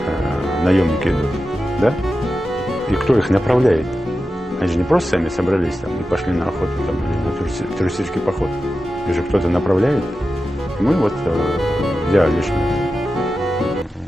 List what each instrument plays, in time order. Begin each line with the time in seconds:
Already playing: nylon-string guitar D3 F#3 B3 D4 F#4, accordion G#4
0.00 alto saxophone B4
0.18 upright bass C#2, accordion C#4, alto saxophone F4, kick
0.30 accordion F4, alto saxophone G#4, snare
0.40 nylon-string guitar C#3 F3 G#3 C#4 F4, accordion F#4, alto saxophone A4, snare
0.63 upright bass G#1, accordion G#4, alto saxophone B4, snare
0.76 snare
0.85 nylon-string guitar C#3 F3 G#3 C#4 F4, accordion A4, alto saxophone C#5, snare
0.99 accordion G#4, alto saxophone B4, snare
1.08 upright bass C#2, accordion F4, alto saxophone A4, kick
1.21 accordion F4, alto saxophone G#4, snare
1.31 nylon-string guitar C#3 F3 G#3 C#4 F4, accordion D4, alto saxophone F#4, snare
1.37 accordion C#4, alto saxophone F4
1.45 accordion D4, alto saxophone F#4
1.53 upright bass G#1, accordion C#4, alto saxophone F4, snare
1.65 snare
1.77 nylon-string guitar C#3 F3 G#3 C#4 F4, snare
1.89 snare
1.99 upright bass B1, accordion D4, alto saxophone F#4, kick
2.10 accordion F4, alto saxophone G#4, snare
2.20 nylon-string guitar D3 F#3 B3 D4 F#4, accordion F#4, snare
2.25 alto saxophone A4
2.43 upright bass F#2, alto saxophone B4, snare
2.47 accordion F#4
2.56 snare
2.66 nylon-string guitar D3 F#3 B3 D4 F#4, accordion A4, alto saxophone C#5, snare
2.79 accordion G#4, alto saxophone B4, snare
2.90 upright bass C#2, accordion F4, alto saxophone A4, kick
3.02 snare
3.12 nylon-string guitar C#3 F3 G#3 C#4 F4, snare
3.21 accordion F4, alto saxophone G#4
3.26 accordion D4, alto saxophone F#4
3.35 upright bass G#1, alto saxophone F4, snare
3.39 accordion C#4
3.48 snare
3.58 nylon-string guitar C#3 F3 G#3 C#4 F4, accordion A3, alto saxophone C#4, snare
3.80 upright bass B1, alto saxophone F4
3.85 accordion D4
4.05 nylon-string guitar F#3 B3 D4 F#4, accordion D4, alto saxophone F#4
4.18 accordion F4, alto saxophone G#4
4.27 upright bass F#2, accordion F#4, alto saxophone A4
4.48 nylon-string guitar F#3 B3 D4 F#4, alto saxophone G#4
4.54 accordion F4
4.61 alto saxophone F#4
4.66 accordion D4
4.72 upright bass C#2, alto saxophone F4
4.77 accordion C#4
4.95 nylon-string guitar F3 G#3 C#4 F4, alto saxophone G#4
4.99 accordion F4
5.09 accordion D4, alto saxophone F#4
5.18 upright bass G#1, accordion C#4, alto saxophone F4
5.41 nylon-string guitar F3 G#3 C#4 F4
5.62 upright bass B1, accordion D4, alto saxophone F4
5.85 nylon-string guitar F#3 B3 D4 F#4, accordion D4, alto saxophone F#4
5.98 accordion F4, alto saxophone G#4
6.08 upright bass B1, accordion F#4, alto saxophone A4
6.32 nylon-string guitar F#3 B3 D4 F#4, accordion F4, alto saxophone G#4
6.44 accordion D4, alto saxophone F#4
6.54 upright bass C#2, accordion F4, alto saxophone G#4
6.77 nylon-string guitar F3 G#3 C#4 F4, accordion D4, alto saxophone F#4
6.99 upright bass G#1, accordion C#4, alto saxophone F4
7.23 nylon-string guitar F3 G#3 C#4 F4, accordion F4, alto saxophone G#4
7.46 upright bass B1, accordion D4, alto saxophone F4, kick
7.68 nylon-string guitar F#3 B3 D4 F#4, accordion D4, alto saxophone F#4, snare
7.82 accordion F4, alto saxophone G#4
7.91 upright bass F#2, accordion F#4, alto saxophone A4, snare
7.99 accordion F4, alto saxophone G#4
8.05 accordion F#4, alto saxophone A4, snare
8.15 nylon-string guitar F#3 B3 D4 F#4, accordion F4, alto saxophone G#4, snare
8.28 accordion D4, alto saxophone F#4
8.37 upright bass C#2, accordion C#4, alto saxophone F4, kick
8.51 snare
8.61 nylon-string guitar F3 G#3 C#4 F4, accordion F4, alto saxophone G#4, snare
8.74 accordion D4, alto saxophone F#4
8.83 upright bass G#1, accordion C#4, alto saxophone F4, snare
8.97 snare
9.06 nylon-string guitar F3 G#3 C#4 F4, snare
9.29 upright bass B1, accordion D4, alto saxophone F4, kick
9.43 snare
9.51 nylon-string guitar F#3 B3 D4 F#4, accordion D4, alto saxophone F#4, snare
9.67 accordion F4, alto saxophone G#4
9.75 upright bass B1, accordion F#4, alto saxophone A4, snare
9.89 snare
9.97 nylon-string guitar F#3 B3 D4 F#4, accordion F4, alto saxophone G#4, snare
10.13 accordion D4, alto saxophone F#4
10.20 upright bass C#2, accordion F4, alto saxophone G#4, kick
10.35 snare
10.43 nylon-string guitar F3 G#3 C#4 F4, snare
10.57 accordion G#4, alto saxophone B4, snare
10.66 upright bass G#1, accordion G#4, alto saxophone C#5, snare
10.76 accordion G#4, alto saxophone B4
10.83 nylon-string guitar F3, accordion A4, alto saxophone C#5
10.88 nylon-string guitar G#3 C#4 F4, snare
11.03 snare
11.08 upright bass C#2, accordion D4, alto saxophone F#4
11.13 accordion C#4, alto saxophone F4
11.27 accordion F4, alto saxophone G#4
11.33 nylon-string guitar C#3 F3 G#3 C#4 F4, accordion F#4
11.38 alto saxophone A4
11.56 upright bass G#1, accordion G#4, alto saxophone B4
11.78 nylon-string guitar C#3 F3 G#3 C#4 F4, accordion A4
11.82 alto saxophone C#5
11.92 accordion G#4, alto saxophone B4
12.02 upright bass C#2, accordion F4, alto saxophone A4
12.16 accordion F4, alto saxophone G#4
12.24 nylon-string guitar C#3 F3 G#3 C#4 F4, accordion D4, alto saxophone F#4
12.46 upright bass G#1, accordion C#4, alto saxophone F4
12.69 nylon-string guitar C#3 F3 G#3 C#4 F4
12.92 upright bass B1, accordion D4, alto saxophone F4
13.04 accordion F4, alto saxophone G#4
13.14 nylon-string guitar D3 F#3 B3 D4 F#4, accordion F#4, alto saxophone A4
13.36 upright bass F#2, accordion F#4, alto saxophone B4
13.59 nylon-string guitar D3 F#3 B3 D4 F#4, accordion A4, alto saxophone C#5
13.74 accordion G#4, alto saxophone B4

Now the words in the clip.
э, наемники идут, да? И кто их направляет? Они же не просто сами собрались там и пошли на охоту там или на туристи- туристический поход. Их же кто-то направляет. И мы вот, э, я лично там, э,